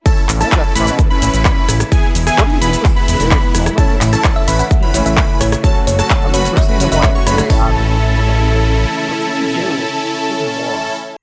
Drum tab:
HH |xxoxxxoxxxoxxxox|xxoxxxoxxxooxxox|xxoxxxoxxxoxxxox|xxoxxxoxxxooxxox|
SH |x-xxx-xxx-xxx-xx|x-xxx-xxx-xxx-xx|x-xxx-xxx-xxx-xx|x-xxx-xxx-xxx-xx|
CP |--x-x-------x---|----x---x---x---|--x-x-------x---|----x---x---x---|
SD |---r----------rr|---r----------rr|---r----------rr|---r----------rr|
BD |o---o---o---o---|o---o---o---o---|o---o---o---o---|o---o---o---o---|

HH |o---------------|----------------|
SH |----------------|----------------|
CP |----------------|----------------|
SD |----------------|----------------|
BD |o---------------|----------------|